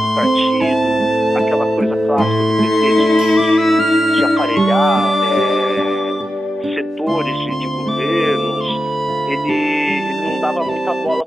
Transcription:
Already playing: A2 A3 E4 C6
0.23 C4
0.61 E4 A5
0.99 A3
1.39 E4
1.80 A3
2.16 A2 E4 C6
2.58 A3
2.98 D4
3.19 E4
3.37 D4 D6
3.58 E6
3.78 E4 F6
4.18 D4
4.37 C6
4.56 G3 D4 C#6
4.75 D6
4.96 B3
5.37 G4
5.77 D4
6.20 G4
6.63 D4
7.06 D2 F4 C6
7.48 C4 C6
7.86 A3 D6
8.27 F4
8.61 C6
8.68 A3 B5
9.08 F4
9.48 E3 G4 A5
9.87 G3
10.27 C4
10.60 B5
10.66 G4 A5
11.06 C4 B5

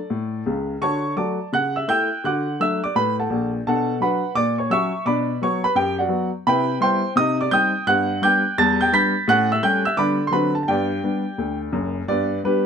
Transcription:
Already playing: A4 D5
0.10 A2
0.46 C#2 C#3
0.81 D3 F#4 C#5 A5 C#6
1.16 F#3 A3 F#4 D5 A5 D6
1.53 C#3 F#5 F#6
1.76 E5 E6
1.88 A3 E4 G5 E6 G6
2.24 D3 F#4 F#5 D6 F#6
2.60 F#3 A3 D4 E5 E6
2.84 D5 D6
2.95 A2 B4 B5
3.19 A4 F#5 A5
3.30 A#1 A#2
3.67 B2 D4 A4 F#5 A5
4.00 F#3 D4 F#4 B4 F#5 B5
4.35 A#2 D5 D6
4.58 C#5 C#6
4.70 F#3 C#4 F#4 E5 C#6 E6
5.05 B2 D4 D5 B5 D6
5.42 F#3 B3 F#4 C#5 C#6
5.64 B4 B5
5.75 F#2 G4 G5
5.99 F#4 D5 F#5
6.09 F#3 B3 F#4
6.47 C3 E4 B4 G5 B5
6.80 G3 B3 E4 C5 G5 C6
7.16 C3 D#4 D#5 D#6
7.41 D5 D6
7.51 G3 C4 D#4 G5 D#6 G6
7.87 G2 B3 F#5 F#6
8.22 G3 B3 D4 G5 D6 G6
8.58 E2 G3 A5 A6
8.81 G5 G6
8.92 G3 B3 D4 B5 G6 B6
9.28 A2 C#4 F#5 F#6
9.52 E5 E6
9.62 G3 A3 C#4 G5 G6
9.85 E5 E6
9.97 D3 G3 B3 D4 D5 B5 D6
10.27 F#3 C6
10.32 D3 C4 D4 F#4 B4 B5
10.55 A5
10.63 A5
10.68 G2 B3 G4 D5 G5
11.04 G3 B3 D4
11.38 D2
11.72 F#1 F#2
12.08 G2 B3 B4 D5
12.44 G3 B3 D4 G4 B4

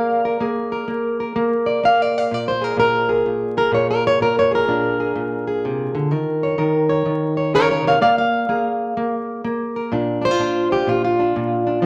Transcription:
Already playing: A#3 G#4 A#4 F5
0.25 A#4
0.40 A#3 G#4
0.72 A#4
0.88 A#3
1.20 A#4
1.36 A#3
1.66 D5
1.83 A#3 F5
2.02 D5
2.18 F5
2.31 A#2 D5
2.48 C5
2.61 G#4 A#4
2.77 A#2 A#4
3.09 G#4
3.26 A#2
3.57 G#4 A#4
3.72 A#2 C#5
3.91 A#4
4.07 C#5
4.20 A#2 A#4
4.39 C#5
4.51 G#4 A#4
4.68 A#2 D4
5.00 G#4
5.16 A#2
5.47 G#4
5.65 C3
5.95 D3
6.11 D#3 A#4
6.43 C#5
6.58 D#3 A#4
6.89 C#5
7.06 D#3
7.37 C#5
7.54 C#3 A#4 C#5
7.71 C#5
7.84 C3 C#5 F5
8.01 A#3 D5 F5
8.18 F5
8.49 A#3 G#4
8.97 A#3
9.44 A#3
9.76 A#4
9.92 A#2 D4
10.22 D4 C5
10.31 F4
10.39 A#2 D4
10.71 F4 G4
10.87 A#2 F4
11.04 F4
11.19 D4
11.36 A#2
11.67 D4

